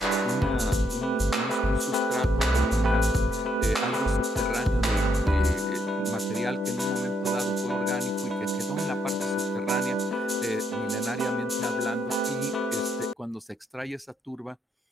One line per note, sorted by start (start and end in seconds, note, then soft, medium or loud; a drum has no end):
0.00 0.38 G3 medium
0.00 0.39 D4 medium
0.00 0.39 E4 medium
0.00 0.39 B4 medium
0.12 shaker medium
0.29 shaker medium
0.41 0.55 G1 medium
0.41 0.99 A3 medium
0.41 0.99 C4 medium
0.41 1.00 G4 medium
0.41 1.00 B4 medium
0.41 kick loud
0.59 0.69 E1 medium
0.59 shaker medium
0.72 0.86 A1 loud
0.72 kick loud
0.72 shaker medium
0.90 shaker soft
1.01 1.46 A3 medium
1.01 1.46 C4 medium
1.01 1.46 G4 medium
1.01 1.46 B4 medium
1.20 1.30 G1 medium
1.20 shaker medium
1.33 clap medium
1.33 shaker medium
1.49 1.90 A3 medium
1.49 1.90 C4 medium
1.49 1.91 G4 medium
1.49 1.91 B4 medium
1.49 shaker soft
1.63 1.77 G1 medium
1.80 shaker medium
1.92 2.36 A3 medium
1.92 2.37 C4 medium
1.92 2.37 G4 medium
1.92 2.37 B4 medium
1.92 shaker medium
2.11 shaker soft
2.24 2.43 A1 loud
2.24 kick loud
2.40 2.64 C2 loud
2.40 2.81 A3 medium
2.40 2.81 C4 medium
2.40 2.82 G4 medium
2.40 2.82 B4 medium
2.40 clap medium
2.40 shaker medium
2.55 shaker medium
2.71 3.10 A1 medium
2.71 shaker soft
2.84 3.42 A3 medium
2.84 3.42 C4 medium
2.84 3.42 G4 medium
2.84 3.43 B4 loud
3.02 shaker medium
3.15 3.28 A1 medium
3.15 kick loud
3.15 shaker medium
3.32 shaker soft
3.45 3.88 A3 medium
3.45 3.89 C4 medium
3.45 3.89 G4 medium
3.45 3.89 B4 medium
3.63 3.73 G1 medium
3.63 shaker medium
3.76 clap medium
3.76 shaker medium
3.92 4.33 A3 medium
3.92 4.33 C4 medium
3.92 4.33 G4 medium
3.92 4.33 B4 medium
3.92 shaker soft
4.06 4.19 G1 medium
4.24 shaker medium
4.35 4.79 A3 medium
4.35 4.79 C4 medium
4.35 4.80 G4 medium
4.35 4.80 B4 medium
4.35 kick medium
4.35 shaker medium
4.54 shaker medium
4.66 4.99 A1 loud
4.66 kick loud
4.83 5.24 A3 medium
4.83 5.24 C4 medium
4.83 5.24 G4 medium
4.83 5.25 B4 medium
4.83 clap medium
4.83 shaker medium
4.97 5.21 G1 medium
4.97 shaker medium
5.14 shaker soft
5.26 5.51 D2 loud
5.26 5.84 G3 medium
5.26 5.84 D4 medium
5.26 5.85 E4 medium
5.26 5.85 B4 loud
5.26 kick loud
5.44 shaker medium
5.58 shaker medium
5.75 shaker soft
5.86 6.30 G3 medium
5.86 6.31 D4 medium
5.86 6.31 E4 medium
5.86 6.31 B4 medium
6.06 shaker medium
6.19 shaker soft
6.34 6.75 G3 medium
6.34 6.75 D4 medium
6.34 6.76 E4 medium
6.34 6.76 B4 medium
6.34 shaker soft
6.66 shaker medium
6.78 7.22 G3 medium
6.78 7.22 D4 medium
6.78 7.22 E4 medium
6.78 7.22 B4 medium
6.78 shaker medium
6.96 shaker soft
7.25 7.66 G3 medium
7.25 7.66 D4 medium
7.25 7.66 E4 medium
7.25 7.67 B4 medium
7.25 shaker medium
7.39 shaker medium
7.57 shaker soft
7.69 8.27 G3 medium
7.69 8.27 D4 medium
7.69 8.27 E4 medium
7.69 8.27 B4 medium
7.87 shaker medium
8.01 shaker medium
8.18 shaker soft
8.29 8.73 G3 medium
8.29 8.73 D4 medium
8.29 8.74 E4 medium
8.29 8.74 B4 medium
8.47 shaker medium
8.60 shaker medium
8.77 9.17 G3 medium
8.77 9.18 D4 medium
8.77 9.18 E4 medium
8.77 9.18 B4 medium
8.77 shaker soft
9.08 shaker medium
9.20 9.64 G3 medium
9.20 9.64 D4 medium
9.20 9.65 E4 medium
9.20 9.65 B4 medium
9.20 shaker medium
9.39 shaker soft
9.67 10.08 G3 medium
9.67 10.08 D4 medium
9.67 10.09 E4 medium
9.67 10.09 B4 medium
9.67 shaker medium
9.82 shaker medium
9.99 shaker soft
10.11 10.69 A3 medium
10.11 10.69 C4 medium
10.11 10.70 G4 medium
10.11 10.70 B4 medium
10.29 shaker medium
10.42 shaker medium
10.60 shaker soft
10.71 11.15 A3 medium
10.71 11.16 C4 medium
10.71 11.16 G4 medium
10.71 11.16 B4 medium
10.90 shaker medium
11.02 shaker medium
11.19 11.60 A3 medium
11.19 11.60 C4 medium
11.19 11.60 G4 medium
11.19 11.61 B4 medium
11.19 shaker soft
11.50 shaker medium
11.62 12.06 A3 medium
11.62 12.06 C4 medium
11.62 12.07 G4 medium
11.62 12.07 B4 medium
11.62 shaker medium
11.81 shaker soft
12.10 12.50 A3 medium
12.10 12.51 C4 medium
12.10 12.51 G4 medium
12.10 12.51 B4 medium
12.10 shaker medium
12.24 shaker medium
12.42 shaker medium
12.53 13.11 A3 medium
12.53 13.12 C4 medium
12.53 13.12 G4 medium
12.53 13.12 B4 medium
12.72 shaker medium
12.85 shaker medium
13.02 shaker soft